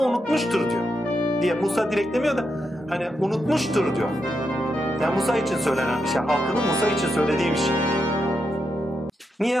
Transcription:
0.00 1.67 F3 medium
0.00 0.26 G#3 medium
0.00 0.27 C#4 medium
0.00 0.12 G#4 medium
0.25 1.80 A#1 medium
0.25 1.01 A#3 medium
0.25 1.67 D4 medium
0.25 0.99 A#4 loud
1.04 1.81 D4 medium
1.04 1.80 D5 loud
1.83 3.09 D#2 medium
1.83 1.91 D#3 soft
1.83 3.09 G3 medium
1.83 2.61 D#4 medium
1.83 3.09 D#4 medium
1.83 2.65 D#5 medium
1.93 1.98 D#3 soft
2.00 2.07 D#3 soft
2.08 2.14 D#3 soft
2.15 2.22 D#3 soft
2.24 2.31 D#3 soft
2.32 2.38 D#3 soft
2.40 2.47 D#3 soft
2.48 2.54 D#3 soft
2.55 2.62 D#3 medium
2.63 2.70 D#3 medium
2.72 2.78 D#3 medium
2.79 2.85 D#3 medium
2.86 2.93 D#3 medium
2.94 3.01 D#3 medium
3.02 3.10 D#3 medium
3.11 3.18 D#3 medium
3.19 3.25 D#3 medium
3.26 3.33 D#3 medium
3.34 3.41 D#3 medium
3.44 6.49 D#2 medium
3.44 4.18 G2 medium
3.44 4.58 D#3 medium
3.44 4.19 G3 medium
3.44 4.19 C4 medium
3.44 4.19 G4 loud
3.44 tam-tam medium
4.21 4.46 C3 medium
4.21 4.95 G3 medium
4.21 4.96 C4 medium
4.21 4.46 C5 loud
4.47 4.72 C3 medium
4.47 4.72 C5 medium
4.73 4.98 D#3 medium
4.73 4.98 D#5 loud
4.99 5.72 C3 loud
4.99 5.73 G3 medium
4.99 5.73 C4 medium
4.99 5.72 C5 loud
5.75 5.88 A#2 medium
5.75 6.49 G3 medium
5.75 6.49 C4 medium
5.75 6.00 A#4 loud
6.02 6.14 A#2 medium
6.02 6.14 A#4 loud
6.27 6.51 C3 medium
6.27 6.51 C5 loud
6.52 9.10 D#2 medium
6.52 7.25 G2 loud
6.52 7.26 G3 medium
6.52 7.25 C4 medium
6.52 7.26 G4 loud
7.28 9.10 A#2 loud
7.28 9.10 G3 loud
7.28 9.10 C4 loud
7.28 9.10 A#4 loud

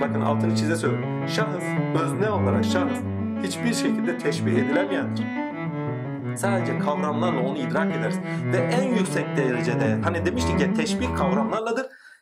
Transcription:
0.09 0.83 A2 medium
0.85 1.03 B2 medium
1.03 1.22 C#3 medium
1.22 1.40 E3 medium
1.39 1.58 D3 medium
1.58 1.77 E3 medium
1.77 1.96 D3 medium
1.94 2.15 C#3 medium
2.14 2.33 B2 medium
2.32 2.51 G2 medium
2.52 2.70 A3 medium
2.70 2.87 C#4 medium
2.88 3.04 B3 medium
3.02 3.19 G2 medium
3.19 3.36 A3 medium
3.36 3.53 C#4 medium
3.52 3.70 E3 medium
3.69 3.87 C#4 medium
3.87 4.04 A3 medium
4.04 4.21 B3 medium
4.22 4.38 E3 medium
4.37 4.53 A2 medium
4.55 4.71 B3 medium
4.72 4.88 D4 medium
4.88 5.04 C#4 medium
5.04 5.20 A2 medium
5.19 5.36 B3 medium
5.36 5.53 D4 medium
5.54 5.70 E3 medium
5.70 5.87 D3 medium
5.87 6.04 B2 medium
6.04 6.22 C#3 medium
6.22 6.39 B2 medium
6.40 6.58 A#2 medium
6.60 6.76 E3 medium
6.77 6.93 G3 medium
6.93 7.09 F#3 medium
7.09 7.25 A#2 medium
7.25 7.41 E3 medium
7.41 7.57 G3 medium
7.57 7.73 E3 medium
7.73 7.89 G3 medium
7.90 8.06 E3 medium
8.07 8.23 F#3 medium
8.24 8.39 E3 medium
8.40 8.56 B2 medium
8.58 8.73 E3 medium
8.75 8.90 G3 medium
8.90 9.05 F#3 medium
9.06 9.21 D3 medium
9.22 9.38 E3 medium
9.37 9.53 D3 medium
9.53 9.69 E3 medium
9.70 9.86 C#3 medium
9.86 10.02 A2 medium
10.02 10.19 G2 medium
10.19 10.36 F#2 medium
10.35 10.52 E2 medium
10.54 10.70 F#3 medium
10.71 10.86 A3 medium
10.87 11.02 G3 medium
11.01 11.17 E2 medium
11.18 11.34 F#3 medium
11.35 11.50 A3 medium
11.51 11.60 E3 medium

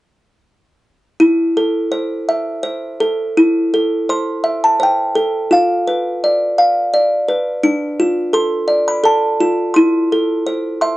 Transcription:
1.20 2.64 E4 medium
1.57 2.99 A4 medium
1.92 2.62 C5 medium
2.29 3.37 E5 medium
2.63 3.36 C5 medium
3.00 3.37 A4 medium
3.37 4.80 E4 medium
3.74 5.14 A4 medium
4.09 4.79 C5 medium
4.09 4.59 C6 medium
4.44 5.51 E5 medium
4.64 4.81 A5 medium
4.80 5.51 C5 medium
4.80 5.55 G5 medium
5.15 5.51 A4 medium
5.51 6.93 F4 medium
5.51 6.57 F5 medium
5.87 7.27 B4 medium
6.24 6.92 D5 medium
6.58 7.64 F5 medium
6.94 7.64 D5 medium
7.28 7.64 B4 medium
7.63 9.06 D4 medium
8.00 9.39 F4 medium
8.33 9.02 A4 medium
8.33 8.89 C6 medium
8.68 9.76 D5 medium
8.88 9.05 B5 medium
9.04 9.76 A4 medium
9.04 9.79 A5 medium
9.40 9.77 F4 medium
9.74 10.97 E4 medium
9.74 10.80 C6 medium
10.12 10.97 A4 medium
10.47 10.97 C5 medium
10.81 10.97 E5 medium
10.81 10.97 C6 medium

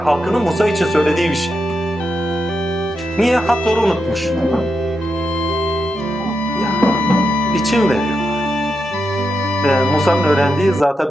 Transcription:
0.02 2.93 F2 medium
0.02 0.54 F4 soft
0.02 0.54 B4 soft
0.02 2.01 A5 medium
0.52 1.04 G4 soft
0.52 1.04 D5 soft
1.02 1.53 F4 soft
1.02 1.52 B4 soft
1.51 1.99 G4 soft
1.51 1.99 D5 soft
1.99 2.50 F4 soft
1.99 2.51 B4 soft
1.99 2.97 G5 medium
2.49 2.97 G4 soft
2.49 2.98 D5 soft
2.96 5.95 E2 medium
2.96 3.47 E4 medium
2.96 3.49 C5 medium
2.96 3.97 E5 medium
3.46 3.98 G4 soft
3.46 4.01 E5 soft
3.95 4.49 E4 medium
3.95 5.03 C5 medium
3.99 4.51 C5 medium
4.47 5.00 G4 medium
4.47 5.00 E5 soft
5.00 5.50 E4 medium
5.00 5.53 C5 soft
5.00 6.01 C6 medium
5.49 5.99 G4 soft
5.49 6.00 E5 soft
6.00 8.93 D2 medium
6.00 6.26 F3 medium
6.00 10.80 D5 medium
6.00 7.95 B5 medium
6.24 6.50 A3 soft
6.49 6.75 D4 medium
6.74 7.01 F4 soft
7.00 7.25 D4 medium
7.23 7.49 A3 soft
7.48 7.74 F3 medium
7.72 7.98 A3 soft
7.96 8.21 D4 medium
7.96 8.95 A5 medium
8.20 8.47 F4 medium
8.45 8.71 D4 medium
8.70 8.93 A3 medium
8.92 10.80 G2 medium
8.92 9.20 G3 medium
8.92 10.80 B5 medium
9.18 9.45 B3 soft
9.43 9.70 D4 soft
9.69 9.93 G4 soft
9.92 10.18 D4 medium
10.17 10.44 B3 soft
10.42 10.69 G3 medium
10.67 10.80 B3 soft

